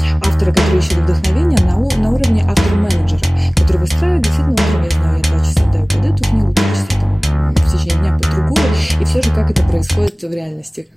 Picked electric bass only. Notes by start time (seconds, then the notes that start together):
Already playing: D#2
0.25 D#2
0.58 D#2
0.91 D#2
1.25 D#2
1.58 F1
1.91 F1
2.24 F1
2.57 F2
2.89 F1
3.23 F1
3.57 D#2
3.91 D#2
4.23 D#2
4.58 D#2
4.91 D#2
5.23 D#2
5.57 G1
5.90 G1
6.23 G1
6.56 G2
6.90 G1
7.23 D2
7.56 D#2
7.90 D#2
8.23 D#2
8.56 D#2
8.90 D#2
9.23 D#2
9.56 F1
9.91 F1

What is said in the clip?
автора, который ищет вдохновение, а на, на уровне автора-менеджера, который выстраивает. Действительно, утром, я знаю, я два часа отдаю под эту книгу, три часа там в течение дня под другую. И все же, как это происходит в реальности?